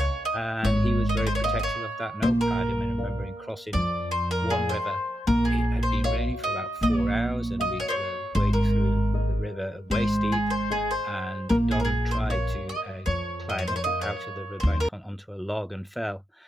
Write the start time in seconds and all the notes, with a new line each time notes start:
Already playing: C#5 D#5 F5
0.00 C#5
0.25 D#5
0.63 G#1 G#3 C#5
1.09 D#5
1.17 C#5
1.27 C5
1.35 C#5
1.44 C#5 D#5 F5
1.59 C#5 D#5
2.22 A#1 A#3 C5
2.41 A#4
2.98 A#4 D5 F5
3.73 F2 F3 D5
4.11 C5
4.31 A#4
4.50 G#4 A#4 D5 F5
4.69 C5
5.27 A#1 A#3 A#4
5.45 G#4
5.83 C5
6.04 F#4 C#5 D#5 F5
6.44 D#5
6.81 A#1 A#3 C#5
7.58 F#4 D#5 F5
7.80 C#5
7.88 C5 C#5
8.35 G#1 G#3 C5
8.53 A#4
9.14 G#4 C#5 D#5
9.90 G#1 G#3 C5
10.32 G#4
10.50 C5
10.70 G#4 C5 D#5
10.91 C5
11.49 A#1 A#3 A#4
11.71 G#4
11.80 A#4
11.85 G#4
12.11 C5
12.29 A#4 C#5 F5
12.69 D#5
13.06 F2 F3 C#5
13.49 D#5
13.59 C#5
13.68 C5
13.76 C#5
13.84 A#4 C#5 D#5 F5
14.01 C#5
14.60 D#2 C5
14.65 D#3
14.80 A#4